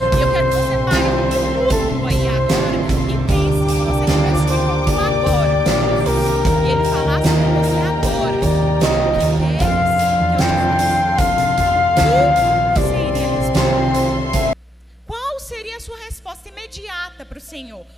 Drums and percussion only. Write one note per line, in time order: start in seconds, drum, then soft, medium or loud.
0.12 kick loud
0.12 closed hi-hat medium
0.51 closed hi-hat medium
0.91 snare medium
0.91 closed hi-hat medium
1.31 closed hi-hat medium
1.70 kick medium
1.70 closed hi-hat medium
2.10 kick medium
2.10 closed hi-hat medium
2.50 snare loud
2.50 closed hi-hat medium
2.89 kick medium
2.89 closed hi-hat medium
3.29 kick medium
3.29 closed hi-hat medium
3.68 closed hi-hat medium
4.07 snare medium
4.07 closed hi-hat medium
4.47 closed hi-hat medium
4.87 kick medium
4.87 closed hi-hat medium
5.26 kick medium
5.26 closed hi-hat medium
5.66 snare loud
5.66 closed hi-hat medium
6.06 closed hi-hat medium
6.26 closed hi-hat medium
6.45 kick loud
6.45 closed hi-hat medium
6.85 closed hi-hat medium
7.24 snare loud
7.24 closed hi-hat medium
7.64 closed hi-hat medium
8.03 kick medium
8.03 closed hi-hat loud
8.42 kick medium
8.42 closed hi-hat medium
8.81 snare loud
8.81 closed hi-hat medium
9.20 closed hi-hat medium
9.60 kick loud
9.60 closed hi-hat medium
9.99 closed hi-hat medium
10.38 snare medium
10.38 closed hi-hat medium
10.79 closed hi-hat medium
11.18 kick loud
11.18 closed hi-hat medium
11.38 closed hi-hat medium
11.58 kick medium
11.58 closed hi-hat medium
11.97 snare loud
11.97 closed hi-hat loud
12.36 closed hi-hat medium
12.76 kick loud
12.76 closed hi-hat medium
13.15 closed hi-hat medium
13.55 snare loud
13.55 closed hi-hat medium
13.94 closed hi-hat medium
14.33 kick medium
14.33 closed hi-hat loud